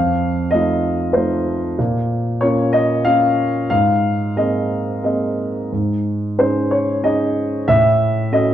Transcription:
0.00 1.75 F2 medium
0.00 0.54 F5 medium
0.51 1.14 A3 soft
0.51 1.14 D#4 soft
0.51 1.15 F4 soft
0.51 1.16 D#5 medium
1.13 1.77 A3 soft
1.13 1.77 D#4 soft
1.13 1.78 F4 soft
1.13 1.58 C5 medium
1.79 3.67 A#2 medium
2.41 3.03 A#3 soft
2.41 3.03 C#4 soft
2.41 3.04 F4 soft
2.41 2.74 C#5 medium
2.73 3.03 D#5 medium
3.05 3.68 A#3 soft
3.05 3.68 C#4 soft
3.05 3.69 F4 soft
3.05 3.68 F5 medium
3.70 5.68 G#2 medium
3.70 4.38 F5 medium
4.36 5.01 A#3 soft
4.36 5.02 C4 soft
4.36 5.02 G#4 soft
4.36 5.03 D#5 medium
5.03 5.70 A#3 soft
5.03 5.70 C4 soft
5.03 5.70 G#4 soft
5.03 5.52 D#5 medium
5.72 7.65 G#2 soft
6.38 7.01 C#4 soft
6.38 7.02 D#4 soft
6.38 7.02 G#4 soft
6.38 6.72 C5 medium
6.71 7.04 C#5 medium
7.03 7.66 C#4 soft
7.03 7.67 D#4 soft
7.03 7.67 G#4 soft
7.03 7.71 D#5 medium
7.68 8.54 A2 medium
7.68 8.34 E5 medium
8.32 8.54 C#4 soft
8.32 8.54 F#4 soft
8.32 8.54 A4 soft
8.32 8.54 D#5 medium

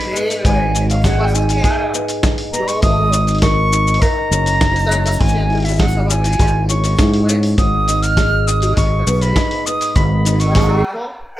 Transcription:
0.00 0.44 G#2 medium
0.00 0.14 B3 medium
0.00 0.74 D#4 medium
0.00 1.03 G#4 medium
0.00 0.17 B5 loud
0.00 open hi-hat medium
0.15 1.92 B3 medium
0.15 cabasa medium
0.30 open hi-hat soft
0.30 cabasa soft
0.45 1.60 G#1 loud
0.45 2.81 G#2 medium
0.45 0.87 G#5 loud
0.45 kick loud
0.45 open hi-hat soft
0.45 cabasa soft
0.75 1.34 D#4 medium
0.75 open hi-hat soft
0.75 cabasa medium
0.90 1.06 F5 medium
0.90 open hi-hat soft
0.90 cabasa soft
1.04 1.63 G#4 medium
1.04 1.36 F#5 medium
1.04 kick loud
1.04 snare loud
1.04 open hi-hat medium
1.04 cabasa soft
1.34 2.23 D#4 medium
1.34 2.26 G#5 medium
1.34 cabasa medium
1.49 open hi-hat soft
1.49 cabasa soft
1.64 2.89 G#4 medium
1.64 kick loud
1.64 open hi-hat medium
1.64 cabasa soft
1.93 2.52 B3 medium
1.93 cabasa medium
2.08 open hi-hat soft
2.08 cabasa soft
2.23 3.12 D#4 medium
2.23 kick loud
2.23 snare loud
2.23 open hi-hat medium
2.23 cabasa soft
2.38 open hi-hat soft
2.53 2.89 B3 medium
2.53 2.69 A#5 loud
2.53 cabasa medium
2.68 2.82 C#6 loud
2.68 open hi-hat soft
2.68 cabasa soft
2.82 3.98 G#1 loud
2.82 5.19 G#2 medium
2.82 3.38 D#6 loud
2.82 kick loud
2.82 open hi-hat medium
2.82 cabasa soft
3.12 3.71 D#4 medium
3.12 open hi-hat soft
3.12 cabasa medium
3.27 open hi-hat soft
3.27 cabasa soft
3.31 open hi-hat soft
3.35 open hi-hat soft
3.38 snare loud
3.38 open hi-hat soft
3.42 4.00 A#4 medium
3.42 4.03 C#6 loud
3.42 kick loud
3.42 open hi-hat medium
3.42 cabasa soft
3.72 4.60 D#4 medium
3.72 cabasa medium
3.87 cabasa soft
3.94 open hi-hat soft
4.02 5.26 A#4 medium
4.02 5.21 A#5 loud
4.02 kick loud
4.02 open hi-hat soft
4.02 cabasa soft
4.31 5.16 F#1 loud
4.31 4.90 C#4 medium
4.31 cabasa medium
4.46 open hi-hat soft
4.46 cabasa soft
4.61 kick loud
4.61 snare loud
4.61 open hi-hat medium
4.61 cabasa soft
4.76 open hi-hat medium
4.91 6.68 C#4 medium
4.91 cabasa medium
5.06 open hi-hat soft
5.06 cabasa soft
5.20 6.35 G#1 loud
5.20 7.57 G#2 medium
5.20 5.66 G#5 loud
5.20 kick loud
5.20 open hi-hat soft
5.29 cabasa soft
5.50 6.08 E4 medium
5.50 open hi-hat soft
5.53 open hi-hat soft
5.55 open hi-hat soft
5.57 open hi-hat soft
5.60 open hi-hat soft
5.62 5.82 E5 medium
5.62 open hi-hat soft
5.65 open hi-hat soft
5.65 cabasa soft
5.68 cabasa soft
5.71 cabasa soft
5.73 cabasa soft
5.76 cabasa soft
5.78 6.39 G#4 medium
5.78 6.09 F#5 medium
5.78 kick loud
5.78 snare loud
5.78 open hi-hat medium
5.78 cabasa soft
6.09 6.97 E4 medium
6.09 6.65 G#5 loud
6.09 cabasa medium
6.24 open hi-hat soft
6.24 cabasa soft
6.33 cabasa soft
6.39 6.95 G#1 loud
6.39 8.17 G#4 medium
6.39 kick loud
6.39 open hi-hat medium
6.39 cabasa soft
6.47 cabasa soft
6.69 7.27 C#4 medium
6.69 7.27 C#6 medium
6.69 open hi-hat soft
6.69 cabasa medium
6.84 open hi-hat soft
6.84 cabasa soft
6.98 7.54 G#2 medium
6.98 7.64 E4 medium
6.98 kick loud
6.98 snare medium
6.98 open hi-hat medium
6.98 cabasa soft
7.14 open hi-hat medium
7.28 7.64 C#4 medium
7.28 cabasa medium
7.43 open hi-hat soft
7.58 8.73 G#1 medium
7.58 9.95 G#2 medium
7.58 8.04 D#6 loud
7.58 kick loud
7.58 open hi-hat medium
7.58 cabasa soft
7.88 8.47 D#4 medium
7.88 open hi-hat soft
7.88 cabasa medium
8.03 8.49 F6 loud
8.03 open hi-hat soft
8.03 cabasa soft
8.17 8.76 G#4 medium
8.17 kick loud
8.17 snare loud
8.17 open hi-hat medium
8.17 cabasa soft
8.47 9.36 D#4 medium
8.47 8.76 D#6 loud
8.47 cabasa medium
8.62 open hi-hat soft
8.62 cabasa soft
8.77 9.02 G#1 medium
8.77 10.54 G#4 medium
8.77 9.23 C#6 loud
8.77 kick loud
8.77 open hi-hat medium
8.77 cabasa soft
9.07 9.32 B1 loud
9.07 9.65 B3 medium
9.07 cabasa medium
9.21 9.68 B5 loud
9.21 open hi-hat soft
9.21 cabasa soft
9.36 10.25 D#4 medium
9.36 kick loud
9.36 snare medium
9.36 open hi-hat medium
9.36 cabasa soft
9.51 open hi-hat soft
9.66 10.85 B3 medium
9.66 9.97 D#6 loud
9.66 cabasa medium
9.81 open hi-hat soft
9.81 cabasa soft
9.96 10.85 G#1 loud
9.96 10.85 G#2 medium
9.96 10.42 B5 medium
9.96 kick loud
9.96 open hi-hat medium
9.96 cabasa soft
10.25 10.84 D#4 medium
10.25 open hi-hat soft
10.25 cabasa medium
10.40 10.85 C#6 medium
10.40 open hi-hat soft
10.40 cabasa soft
10.55 10.85 G#4 medium
10.55 kick loud
10.55 snare loud
10.55 open hi-hat medium
10.55 cabasa soft

